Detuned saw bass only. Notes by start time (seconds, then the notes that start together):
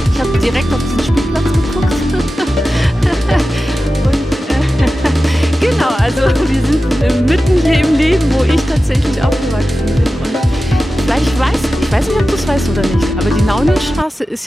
0.06 E1
0.98 D1
1.36 G1
1.54 E1
2.47 C2
2.66 A#1
3.77 G1
4.51 C2
4.79 C2
5.07 D#2
5.99 A1
6.91 G1
7.28 C2
7.47 A1
8.40 D2
8.58 G1
9.69 E1
10.43 E1
10.71 E1
10.99 G1
11.17 B1
11.54 D1
11.91 E1
12.84 D1
13.21 G1
13.39 E1